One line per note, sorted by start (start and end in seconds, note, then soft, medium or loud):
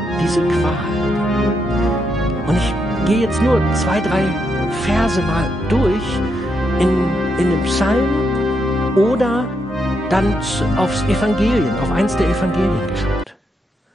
0.05 0.29 C#2 medium
0.05 0.29 C#3 medium
0.05 0.73 F3 medium
0.05 1.41 F4 medium
0.05 0.29 G#5 medium
0.44 0.69 D#2 medium
0.44 0.69 D#3 medium
0.44 0.69 G5 medium
0.84 1.09 C#2 medium
0.84 1.08 C#3 medium
0.84 1.52 G#3 medium
0.84 1.08 F5 medium
1.23 1.48 C2 medium
1.23 1.48 C3 medium
1.23 1.48 D#5 medium
1.63 1.87 A#1 medium
1.63 1.87 A#2 medium
1.63 1.87 A#3 medium
1.63 2.01 C#4 medium
1.63 1.87 F5 medium
2.03 2.27 G#1 medium
2.03 2.27 G#2 medium
2.03 2.19 C#4 medium
2.03 2.27 C#5 medium
2.23 2.39 C4 medium
2.43 2.67 A#1 medium
2.43 2.67 A#2 medium
2.43 2.67 A#3 medium
2.43 3.10 D#4 medium
2.43 2.67 G5 medium
2.82 3.06 C2 medium
2.82 3.06 C3 medium
2.82 2.99 G#3 medium
2.82 3.06 F5 medium
3.02 3.18 G3 medium
3.21 3.89 D#2 medium
3.21 3.89 D#3 medium
3.21 3.45 D#4 medium
3.21 3.88 G4 medium
3.21 3.45 D#5 medium
3.60 3.84 D4 medium
3.60 3.77 F5 medium
3.80 4.65 G5 medium
4.00 4.24 D2 medium
4.00 4.24 D3 medium
4.00 4.24 C4 medium
4.00 4.17 F4 medium
4.20 4.36 D#4 medium
4.39 4.64 C2 medium
4.39 4.63 C3 medium
4.39 4.63 A#3 medium
4.39 4.56 G4 medium
4.59 5.44 F4 medium
4.78 5.03 F1 medium
4.78 5.03 F2 medium
4.78 5.03 C4 medium
4.78 5.47 G#5 medium
5.18 5.43 G#1 medium
5.18 5.43 G#2 medium
5.18 5.43 G#3 medium
5.58 5.84 G1 medium
5.58 5.84 G2 medium
5.58 5.84 D4 medium
5.58 5.76 G4 medium
5.58 6.29 B4 medium
5.79 5.96 G#4 medium
5.98 6.24 C2 medium
5.98 6.24 C3 medium
5.98 6.24 C4 medium
5.98 6.16 G4 medium
6.20 6.38 F4 medium
6.40 8.87 C2 medium
6.40 8.87 C3 medium
6.40 6.58 D#4 medium
6.40 8.88 G4 medium
6.40 8.88 C5 medium
6.61 6.79 F4 medium
6.82 6.99 D#4 medium
7.02 7.20 D4 medium
7.23 7.49 C4 medium
7.64 7.81 A#3 medium
7.84 8.02 G#3 soft
8.03 8.21 G3 medium
8.25 8.42 A#3 medium
8.45 8.63 C4 soft
8.66 8.83 D4 medium
8.86 9.11 D#4 medium
9.28 9.53 D4 medium
9.68 9.93 C2 medium
9.68 9.93 C3 medium
9.68 10.37 D#4 medium
9.68 9.85 C5 medium
9.68 9.93 D#5 medium
9.89 10.06 G4 medium
10.09 10.33 A#1 medium
10.09 10.34 A#2 medium
10.09 10.26 G#4 medium
10.09 10.33 G5 medium
10.29 10.46 A#4 medium
10.48 10.73 G#1 medium
10.48 10.73 G#2 medium
10.48 11.17 C4 medium
10.48 10.65 C5 medium
10.48 11.85 F5 medium
10.68 10.85 D5 medium
10.88 11.13 G1 medium
10.88 11.13 G2 medium
10.88 11.05 D#5 medium
11.07 11.25 D5 medium
11.28 11.53 G#1 medium
11.28 11.53 G#2 medium
11.28 12.65 C4 medium
11.28 11.53 C5 medium
11.68 11.93 F1 medium
11.68 11.93 F2 medium
11.68 11.85 A#4 medium
11.88 12.05 G#4 medium
12.07 12.32 A#1 medium
12.07 12.32 A#2 medium
12.07 12.32 G4 medium
12.07 12.32 D#5 medium
12.48 12.72 G#1 medium
12.48 12.72 G#2 medium
12.48 12.72 F4 medium
12.48 12.65 D5 medium
12.67 12.85 C5 medium
12.87 13.12 G1 medium
12.87 13.12 G2 medium
12.87 13.24 D4 medium
12.87 13.12 G4 medium
12.87 13.24 B4 medium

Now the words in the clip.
diese Qual. Und ich gehe jetzt nur zwei, drei Verse mal durch in, in dem Psalm oder dann aufs Evangelien, auf eins der Evangelien geschaut.